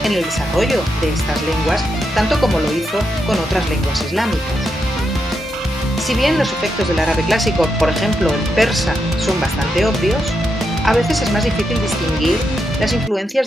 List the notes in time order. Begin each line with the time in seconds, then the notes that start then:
0.04 C5, snare, open hi-hat
0.21 E5, open hi-hat
0.36 A1 A2 E3 A3, kick, open hi-hat
0.53 A1 A2 E3, kick, open hi-hat
0.69 C2 C3 G3 C4, snare, open hi-hat
0.86 A1 A2 E3 A3, kick, open hi-hat
1.03 A1 A2 E3, kick, open hi-hat
1.19 D2 D3 A3 D4, kick, open hi-hat
1.36 D#2 D#3 A#3 D#4, snare, open hi-hat
1.52 A1 A2 E3 A3 A5, kick, open hi-hat
1.61 G5
1.69 A1 A2 E3 A3, kick, crash
1.85 A1 A2 E3, kick, open hi-hat
1.95 F5
2.01 C2 C3 G3 C4 E5, snare, open hi-hat
2.17 A1 A2 E3 A3, kick, open hi-hat
2.34 A1 A2 E3 D5, kick, open hi-hat
2.51 D2 D3 A3 D4, kick, open hi-hat
2.67 C5, snare, open hi-hat
2.84 E5, open hi-hat
3.00 A1 A2 E3 A3, kick, open hi-hat
3.17 A1 A2 E3, kick, open hi-hat
3.33 C2 C3 G3 C4, snare, open hi-hat
3.50 A1 A2 E3 A3, kick, open hi-hat
3.67 A1 A2 E3, kick, open hi-hat
3.84 D2 D3 A3 D4, kick, open hi-hat
4.01 snare, open hi-hat
4.16 A#4, open hi-hat
4.25 C5
4.33 C2 C3 G3 C4, kick, open hi-hat
4.49 C2 C3 G3, kick, open hi-hat
4.56 D5
4.64 D2 D3 A3 D4 C5, snare, open hi-hat
4.82 C2 C3 G3 C4, kick, open hi-hat
4.97 C2 C3 G3 C5, kick, open hi-hat
5.15 F2 F3 C4 F4, kick, open hi-hat
5.32 snare, open hi-hat
5.49 open hi-hat
5.65 C2 C3 G3 C4, kick, open hi-hat
5.81 C2 C3 G3, kick, open hi-hat
5.97 D2 D3 A3 D4, snare, open hi-hat
6.14 C2 C3 G3 C4, kick, open hi-hat
6.29 C3 G3
6.46 F3 C4 F4
6.63 F3 C4 F4, snare
6.80 C3 G3 C4, floor tom
6.96 A1 A2 E3 A3 A4 C5 A5, kick, crash
7.13 A1 A2 E3, kick, ride
7.21 A2 E3
7.30 C2 A2 E3 F5, snare, ride
7.47 A2 E3, kick, ride
7.55 A2 E3, kick
7.63 A1 A2 E3 E5, kick, ride
7.79 A2 E3, kick, ride
7.88 A2 E3
7.96 A2 E3, snare, ride
8.12 A1 A2 E3, kick, ride
8.20 A2 E3, kick
8.29 A1 A2 E3 D5, kick, ride
8.46 A1 A2 E3, kick, ride
8.55 A2 E3
8.62 C2 A2 E3 C5, snare, ride
8.79 A2 E3, kick, ride
8.87 A2 E3, kick
8.95 A1 A2 E3, kick, ride
9.12 A2 E3, kick, ride
9.21 A2 E3
9.28 D2 D3 A3 D4 D5, snare, ride
9.45 G1 G2 D3 G3 D4 G4, kick, ride
9.53 G2 D3, kick
9.61 A1 A2 E3 A3 A4 C5, kick, ride
9.78 A1 A2 E3, kick, ride
9.86 A2 E3
9.94 C2 A2 E3 D5, snare, ride
10.11 A2 E3, kick, ride
10.19 A2 E3, kick
10.27 A1 A2 E3 E5, kick, ride
10.43 A2 E3, kick, ride
10.51 A2 E3
10.59 A2 E3 G5, snare, ride
10.77 A1 A2 E3, kick, ride
10.85 A2 E3, kick
10.94 A1 A2 E3 F5, kick, ride
11.10 A1 A2 E3, kick, ride
11.18 A2 E3
11.26 C2 A2 E3 E5, snare, ride
11.43 A2 E3, kick, ride
11.51 A2 E3, kick
11.59 A1 A2 E3 D5, kick, ride
11.75 A#1 A2 E3, kick, ride
11.84 A2 E3
11.91 C2 C3 G3 C4 D4 C5, snare, ride
12.08 D#2 D#3 A#3 D#4 F4 D#5, kick, ride
12.16 D#3 A#3, kick
12.24 F1 F2 C3 F3 C4 G4 A4 C5, kick, crash
12.40 F1 F2 C3, kick, ride
12.49 F2 C3
12.56 A1 F2 C3 D5, snare, ride
12.72 F2 C3, kick, ride
12.81 F2 C3, kick
12.89 F1 F2 C3 E5, kick, ride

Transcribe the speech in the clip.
en el desarrollo de estas lenguas tanto como lo hizo con otras lenguas islámicas. Si bien los efectos del árabe clásico, por ejemplo el persa, son bastante obvios, a veces es más difícil distinguir las influencias